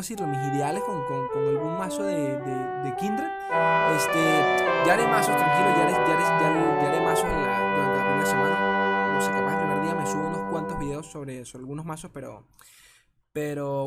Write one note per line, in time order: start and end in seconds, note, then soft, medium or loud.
0.17 0.70 G4 loud
0.73 1.28 B4 medium
1.28 1.58 A4 loud
1.57 1.84 E4 medium
1.84 2.39 D4 loud
2.40 2.95 F#4 medium
2.96 3.51 G4 loud
3.51 3.78 E3 medium
3.51 4.05 G3 loud
3.51 4.10 E4 medium
3.51 4.05 B4 loud
3.80 3.93 A2 medium
4.08 4.66 B2 medium
4.08 4.68 F#3 medium
4.08 4.39 F#4 medium
4.08 4.68 D5 loud
4.38 4.66 E4 medium
4.67 4.98 C3 medium
4.67 5.26 E3 loud
4.67 5.26 E4 loud
4.67 4.97 C5 loud
4.96 5.26 D3 medium
4.96 5.27 G4 medium
5.27 5.88 D3 loud
5.27 5.41 B3 medium
5.27 5.89 D4 loud
5.27 5.89 B4 medium
5.58 5.88 A3 medium
5.89 6.04 B2 medium
5.89 6.53 G3 medium
5.89 6.54 G4 medium
5.89 6.56 B4 medium
6.22 6.57 E3 medium
6.54 6.88 D3 medium
6.54 7.22 F#3 medium
6.54 7.23 A4 medium
6.54 7.22 A4 medium
6.89 7.23 C3 medium
7.23 10.91 G2 medium
7.23 10.90 G3 medium
7.23 10.91 G4 medium
7.23 10.91 B4 medium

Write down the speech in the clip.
decirlo? Mis ideales con, algún mazo de, de, Kindred. Este, ya haré mazos, tranquilo, ya haré, ya ya, haré mazos durante la primera semana no sé, capaz el primer día me subo unos cuantos videos sobre, sobre algunos mazos, pero. Pero